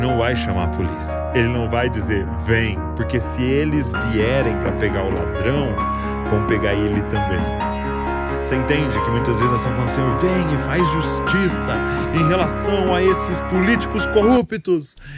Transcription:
Already playing: C#2 G#2 G#3 F4 C#5 F5 G#5
0.08 D#2 F5
0.33 A#2
0.58 F#3
0.84 D#4
1.08 C#5 D#5
1.32 D#4
1.55 A#2
1.79 F#3
2.02 D#2
2.27 A#2
2.52 F#3
2.76 D#4
3.00 C#5
3.23 D#4
3.48 A#2
3.72 F#3
3.94 C#2 F6
4.20 G#2
4.42 F4
4.66 G#2
4.89 G#3
5.11 G#2
5.35 C#5
5.57 G#2
5.78 C#2 C#6
6.03 G#3
6.26 F4
6.49 G#2
6.71 G#3
6.94 G#2
7.15 C#5 G#5
7.39 G#2
7.60 C#2 A#5
7.84 C#3
8.07 F4
8.29 C#3
8.53 C4
8.74 C#3
8.95 A#4 C6
9.19 C#3
9.41 C#2 C#6
9.65 C4
9.87 F4
10.10 C#3
10.33 C4
10.56 C#3
10.79 A#4 C6
11.03 C#3
11.27 C#2 F6
11.50 G#2
11.74 F4
11.97 G#2
12.17 C#4 D#6
12.42 G#2
12.64 G#4
12.87 G#2
13.08 C#2 C#6
13.32 C#4
13.54 F4
13.76 G#2
13.99 C#4 F6
14.22 G#2 C#6

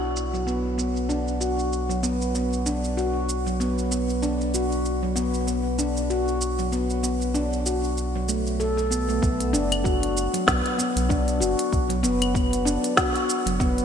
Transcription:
Already playing: B1
0.16 shaker
0.34 F#3, shaker
0.47 B3, shaker
0.78 B3, shaker
0.97 shaker
1.09 D4, shaker
1.28 shaker
1.41 F#4, shaker
1.59 shaker
1.73 shaker
1.89 F#3, shaker
2.03 B3, shaker
2.22 shaker
2.35 B3, shaker
2.53 shaker
2.66 D4, shaker
2.84 shaker
2.97 F#4, shaker
3.29 shaker
3.47 F#3, shaker
3.60 B3, shaker
3.79 shaker
3.91 B3, shaker
4.10 shaker
4.22 D4, shaker
4.41 shaker
4.54 F#4, shaker
4.72 shaker
4.85 shaker
5.03 F#3
5.16 B3, shaker
5.34 shaker
5.47 B3, shaker
5.79 D4, shaker
5.97 shaker
6.10 F#4, shaker
6.28 shaker
6.41 shaker
6.59 F#3, shaker
6.72 B3, shaker
6.90 shaker
7.03 B3, shaker
7.22 shaker
7.34 D4, shaker
7.53 shaker
7.66 F#4, shaker
7.84 shaker
7.98 shaker
8.15 F#3
8.28 A3, shaker
8.47 shaker
8.60 A4, shaker
8.77 A4, shaker
8.91 B3, shaker
9.08 A3, shaker
9.22 B1 B3, kick, shaker
9.40 closed hi-hat, shaker
9.53 F#1 D4, shaker
9.72 closed hi-hat, claves, shaker
9.84 F#4, kick, shaker
10.03 closed hi-hat
10.17 shaker
10.34 F#3, closed hi-hat, shaker
10.47 B1 B3, kick, snare, shaker
10.66 closed hi-hat
10.78 B3, shaker
10.96 B1, closed hi-hat, shaker
11.09 D4, kick, shaker
11.28 closed hi-hat, shaker
11.40 F#1 F#4, shaker
11.59 closed hi-hat, shaker
11.73 B1, kick, shaker
11.90 F#3, closed hi-hat, shaker
12.03 F#1 B3, shaker
12.22 closed hi-hat, claves, shaker
12.34 B3, kick, shaker
12.53 closed hi-hat, shaker
12.65 D4, shaker
12.84 closed hi-hat, shaker
12.97 F#4, kick, snare, shaker
13.16 closed hi-hat, shaker
13.29 shaker
13.46 F#1 F#3, closed hi-hat, shaker
13.60 B3, kick, shaker
13.78 closed hi-hat, shaker

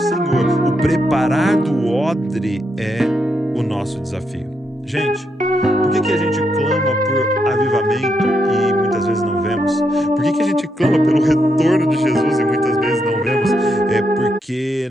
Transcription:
Already playing: F3 C4 D#4 G#4
0.11 F4
0.32 C3
0.37 G3 A#3
0.44 D#4
0.79 D#4
1.45 G3 A#3 D#4
3.00 C3 A#3 D#4
4.97 G#4
5.40 F#4
5.63 G#2 C4 D#4
6.05 A#4
6.71 C5
7.36 G#4
8.03 G4
8.20 G3
8.24 B3 F4
8.91 F4
9.57 D4
10.82 C3 D4 D#4
10.87 A#3 D#4
12.15 A#3 D#4 G4
12.83 A#4
13.27 G#4
13.45 G3
13.49 B3 F4

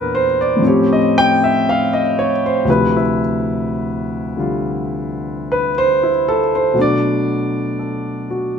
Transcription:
Already playing: E2 A#2 D4 G4 A#4 B4
0.15 C5
0.41 D5
0.57 A2 F3
0.62 C4 C#4
0.67 G4 C#5
0.93 D#5
1.18 G5
1.44 E5
1.69 F5
1.93 D#5
2.19 C#5
2.46 C5
2.65 D2 C3 F3
2.70 E4 B4
2.97 E4
4.37 D3 G3 F4
5.52 B4
5.78 C5
6.03 E4
6.29 A4
6.55 C5
6.74 B2 F#3 A3
6.79 D4 D5
7.79 A4
8.30 F#4

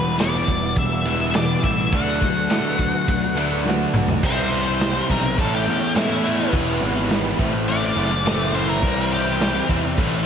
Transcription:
Already playing: E1 E2 B2 E3 G3 B3 E4 G4 B4
0.19 E2 B2 E3 G3 B3 E4 D5, snare, ride
0.34 E3 G3 B3 E4
0.47 E1 E2 B2 E3 G3, kick, ride
0.63 E3 G3 B3 E4
0.76 E1 E2 B2 E3 G3 E5, kick, ride
0.91 E3 G3 B3 E4
1.05 E2 B2 E3 G3 B3 E4 E5, ride
1.34 E2 B2 E3 G3 B3 E4 D5, snare, ride
1.63 A1 E2 B2 E3 G3 B3 E4 E5, kick, ride
1.77 E3 G3 B3 E4
1.92 D2 D3 F#3 A3 B3 D4 F#4 A4 B4 F#5, kick, ride
2.21 D2 D3 F#3 A3 B3 F#4, kick, snare, ride
2.50 D3 F#3 A3 B3 D4 F#4, snare, ride
2.64 A3 B3 F#4
2.79 D2 D3 F#3 A3, kick, ride
2.94 A3 B3 F#4
3.07 D2 D3 F#3 A3, kick, ride
3.22 A3 B3 F#4
3.36 D3 F#3 A3 B3 D4 F#4, ride
3.64 D3 F#3 A3 B3 D4 F#4, snare
3.94 B1 D3 F#3 A3 B3 F#4, mid tom
4.00 C4 D4
4.05 E4 F4, floor tom
4.09 A3 B3 F#4 G4 A4
4.16 B4 C5
4.22 C2 C3 E3 G3 C4 C#4 E4 F4 G#4 C#5 D5, kick, crash
4.26 C5
4.43 C4 E4 G4 C5
4.51 E3 G3 C4 E4, crash
4.66 G3 C4 E4
4.80 C3 E3 G3 C4 E4, snare, crash
4.95 G3 C4 E4
5.09 B1 C3 E3 G3 C4 E4 A#4, kick, crash
5.23 C4 E4, muted overdriven electric guitar stroke, muted distorted electric guitar stroke
5.27 G3
5.38 A1 A2 E3 A3 C#4 E4 A4 C#5, kick, crash
5.54 A3 C#4 E4 G4
5.67 E2 E3 A3 C#4 E4, crash
5.81 muted overdriven electric guitar stroke, muted distorted electric guitar stroke
5.95 A2 E3 A3 C#4 E4, snare, crash
6.23 E3 A3 C#4 E4, crash
6.27 A2
6.39 A3 C#4 E4
6.53 E1 E2 B2 E3 G3 B3 E4 G4 B4, kick, crash
6.81 G#1 E3 G3 B3 E4, crash
6.95 E3 G3 B3 E4
7.10 E2 B2 E3 G3 B3 E4, snare, crash
7.24 E3 G3 B3 E4
7.37 A1 A2 E3 A3 C4 A4, kick, crash
7.41 C4 E4 C5
7.53 C4 E4, muted distorted electric guitar stroke, muted overdriven electric guitar stroke
7.57 A3
7.68 E3 A3 C4 E4 D5, crash
7.81 A3 C4 E4
7.96 F#1 E3 A3 C4 E4, crash
8.11 muted distorted electric guitar stroke, muted overdriven electric guitar stroke
8.26 A2 E3 A3 C4 E4, snare, crash
8.53 E3 A3 C4 E4 C5, crash
8.69 A3 C4 E4 A#4
8.83 C2 C3 E3 G3 C4 E4 G4 C5, kick, crash
9.11 E3 G3 C4 E4 G4, crash
9.25 G3 C4 E4
9.40 C3 E3 G3 C4 E4, snare, crash
9.54 G3 C4 E4
9.69 E2 C3 E3 G3 C4 E4, kick, crash
9.83 G3 C4 E4, muted distorted electric guitar stroke, muted overdriven electric guitar stroke
9.97 A1 A2 E3 A3 C#4 E4 A4 C#5, kick, crash
10.01 C#4 E4
10.13 A3 C#4 E4

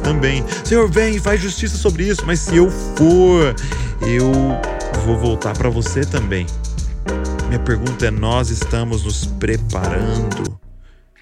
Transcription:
0.02 G1 G3 A#3 F4, kick, cross-stick, shaker
0.07 A4
0.35 shaker
0.52 cross-stick, shaker
0.65 kick, shaker
0.82 kick
0.96 A#1, cross-stick, shaker
1.13 shaker
1.27 kick, cross-stick, shaker
1.57 D2, shaker
1.74 shaker
1.88 G1, kick, shaker
2.18 G1, cross-stick, shaker
2.35 shaker
2.47 D#1 G3 C4 D#4, kick, cross-stick, shaker
2.52 A#4
2.80 shaker
2.97 cross-stick, shaker
3.10 kick, shaker
3.27 kick
3.41 F1, cross-stick, shaker
3.58 shaker
3.72 kick, cross-stick, shaker
4.02 D#1 C5, shaker
4.19 D#5, shaker
4.33 D#4 C5 F5, kick, shaker
4.50 F1 F4 D5 G5
4.63 G4 D#5 A5, cross-stick, shaker
4.80 D#1 A#4 G5, shaker
4.92 D2 F3 C4 D4, kick, cross-stick, shaker
4.97 A4
5.25 shaker
5.41 cross-stick, shaker
5.55 kick, shaker
5.72 kick
5.86 F2, cross-stick, shaker
6.02 shaker
6.17 kick, cross-stick, shaker
6.47 A1, shaker
6.64 shaker
6.78 F1, kick, shaker
7.06 C2 G3 C4 D#4, cross-stick, shaker
7.11 A#4
7.25 shaker
7.39 C2, kick, cross-stick, shaker
7.70 shaker
7.86 cross-stick, shaker
8.00 kick, shaker
8.17 kick
8.31 D2, shaker
8.47 shaker
8.62 C2, kick, cross-stick, shaker
8.92 D2, shaker
9.09 C2, shaker
9.23 kick, high tom, shaker
9.39 A#1
9.53 F1, mid tom, shaker
9.70 floor tom, shaker
9.81 G1 G3 A3 F4 F5 G5 A5, kick, cross-stick, shaker
9.86 A#3 A4
10.01 high conga
10.15 shaker
10.31 cross-stick, high conga, shaker

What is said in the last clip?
também. Senhor, vem e faz justiça sobre isso. Mas se eu for, eu vou voltar para você também. Minha pergunta é: nós estamos nos preparando?